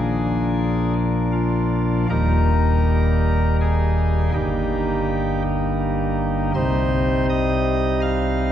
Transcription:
Already playing: A#1 A#2 F3 A#3 D4 G#4
1.32 F4
2.09 D#1 D#2 G3 A#3 D#4 A#4
3.61 G#4
4.33 G1 G2 G3 A#3 D#4 G4
6.54 C2 C3 G3 D#4 C5
7.30 D#5
8.01 F5

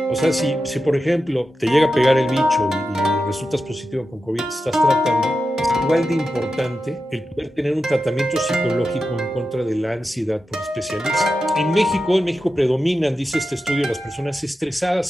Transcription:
Already playing: G3 C4 F4 G4
0.18 C3
0.23 C4
0.39 G3
1.67 A#3
1.93 D#4
2.03 C4
2.29 F4
2.36 D#4
2.71 F4
2.95 G3 A#4
3.05 G4
4.39 F4
4.73 D#4
4.90 F4
5.06 A#3
5.23 C4
5.58 A#3
5.70 C3
5.74 C4
5.82 C4
5.89 C4
5.96 C4
6.03 C4
6.12 C4
6.19 C4
6.26 C4
6.35 C4
6.42 C4
6.53 C4
6.58 C4
6.64 C4
7.84 C5
8.19 C5
8.36 D#5
8.49 F3
8.53 F5
8.70 C4
8.85 F4
9.01 G4
9.18 C5
10.53 D#5
10.90 D#5
11.00 F4
11.04 G4 F5
11.09 A#4
11.13 C5 D#5
11.20 G3 F5
11.26 G5
11.41 D#4
11.56 G4
11.73 A#4
11.92 D#5
13.33 F5
13.67 F5
13.84 G5

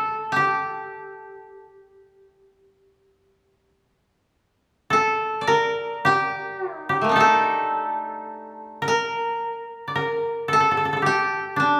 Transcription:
Already playing: A4
0.32 G4
0.36 G4
1.54 G#4
1.86 G4
2.20 G#4
2.52 G4
4.90 A4
5.41 D5
5.47 A#4
6.05 G4
6.78 D#4
6.89 G4
7.01 A3 A#3
7.09 D4 D#4
7.16 G4 A4
7.20 A4
8.82 A#4
8.88 A#4
9.88 D5
9.95 A#4
10.48 A4
10.53 A4
10.60 A4
10.71 A4
10.77 A4
10.85 A4
10.93 A4
11.02 G4
11.06 G4
11.56 D4

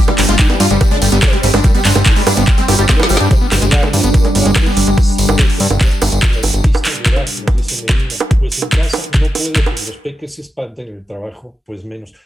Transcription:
Already playing: G3 C4
0.08 G3 G#3, closed hi-hat, high bongo
0.18 G1 G3, clap, open hi-hat, tambourine
0.28 G1 G#3 F4, closed hi-hat, tambourine
0.39 G3, kick, clap, closed hi-hat, tambourine
0.50 G3 B3, closed hi-hat, high bongo
0.60 G2 G3 F4, open hi-hat, tambourine
0.70 G1 G3 G#3, closed hi-hat, tambourine
0.81 G3, kick, closed hi-hat, tambourine, high bongo
0.91 G#3 D4
1.02 G1 G3, open hi-hat, tambourine
1.12 G1 G3 B3, closed hi-hat, tambourine
1.22 G3 D4, kick, clap, closed hi-hat, tambourine, high bongo
1.33 G3 G#3, closed hi-hat
1.43 G1 G3, open hi-hat, tambourine
1.53 G1 G#3 D4, closed hi-hat, tambourine, high bongo
1.64 G3, kick, closed hi-hat, tambourine
1.75 G3 B3, closed hi-hat, tambourine
1.85 G1 G3 D4, clap, open hi-hat, tambourine
1.95 G1 G3 G#3, closed hi-hat, tambourine, high bongo
2.06 G3 D4, kick, clap, closed hi-hat, tambourine
2.16 G3 G#3, open hi-hat, tambourine
2.26 G2 G3 D4, open hi-hat, tambourine, high bongo
2.37 G1 G3 B3, closed hi-hat, tambourine
2.47 G3, kick, clap, closed hi-hat, tambourine
2.57 G#3 C4, closed hi-hat, tambourine
2.68 G1 G3 G4, open hi-hat, tambourine, high bongo
2.79 G1 G3 G4, closed hi-hat, tambourine
2.89 G#3 C4, kick, snare, clap, closed hi-hat, tambourine
2.99 G3, snare, closed hi-hat, tambourine, high bongo
3.09 G1 G3 G4, open hi-hat, tambourine
3.17 G2 G3 D4, snare, closed hi-hat, tambourine
3.31 G3 D4, kick, closed hi-hat, tambourine
3.41 B3
3.52 G1 G3, clap, open hi-hat, tambourine, high bongo
3.62 G1 G#3, closed hi-hat, tambourine
3.71 G3 G4, kick, clap, closed hi-hat, tambourine
3.83 G#3, closed hi-hat, high bongo
3.93 G2 G3, open hi-hat, tambourine
4.04 G1 B3 G5, closed hi-hat, tambourine
4.14 G3, kick, closed hi-hat, tambourine
4.25 G#3, closed hi-hat, high bongo
4.35 G1 G3, open hi-hat, tambourine
4.45 G1 G#3, closed hi-hat, tambourine
4.56 G3, kick, clap, closed hi-hat, high bongo
4.66 B3, closed hi-hat, tambourine
4.77 G1 G3, open hi-hat, tambourine
4.87 G1 G#3, closed hi-hat, tambourine
4.98 kick, closed hi-hat, tambourine, high bongo
5.18 G1, open hi-hat, tambourine
5.29 G1, closed hi-hat, tambourine, high bongo
5.39 kick, clap, closed hi-hat, tambourine
5.50 open hi-hat
5.60 G2, open hi-hat, tambourine
5.70 G1, closed hi-hat, tambourine, high bongo
5.81 kick, clap, closed hi-hat, tambourine
5.91 closed hi-hat
6.01 G1, open hi-hat, tambourine, high bongo
6.11 G1, closed hi-hat, tambourine
6.22 kick, clap, closed hi-hat, tambourine
6.33 closed hi-hat, tambourine
6.43 G1, open hi-hat, tambourine, high bongo
6.54 G1, closed hi-hat, tambourine
6.64 kick, closed hi-hat
6.75 high bongo
6.85 clap, open hi-hat
6.95 closed hi-hat
7.06 kick, clap, closed hi-hat
7.16 closed hi-hat, high bongo
7.27 open hi-hat
7.37 closed hi-hat
7.48 kick, closed hi-hat, high bongo
7.58 closed hi-hat
7.68 open hi-hat
7.79 closed hi-hat
7.89 kick, clap, closed hi-hat, high bongo
8.00 closed hi-hat
8.10 open hi-hat
8.20 closed hi-hat, high bongo
8.31 kick, closed hi-hat
8.52 open hi-hat
8.62 high bongo
8.73 kick, clap, closed hi-hat
8.83 open hi-hat
8.93 open hi-hat, high bongo
9.04 closed hi-hat
9.14 kick, clap, closed hi-hat
9.25 closed hi-hat
9.35 open hi-hat, high bongo
9.46 closed hi-hat
9.56 kick, clap, closed hi-hat
9.66 closed hi-hat, high bongo
9.77 open hi-hat
9.87 closed hi-hat

